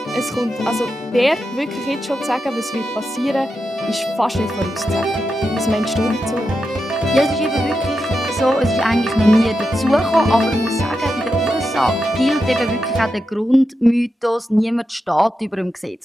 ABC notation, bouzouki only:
X:1
M:4/4
L:1/8
Q:"Swing" 1/4=223
K:Em
V:1 name="Bouzouki"
z8 | z8 | z8 | z8 |
B, B, D E E G E G | F E D E D B, A, B, | C C D E E G E G | F E D E D B, A,2 |
E F G E B, D E D | C2 E D E G A2 | B, B, D E E F D F | E D E D E D E2 |
B, z6 z |]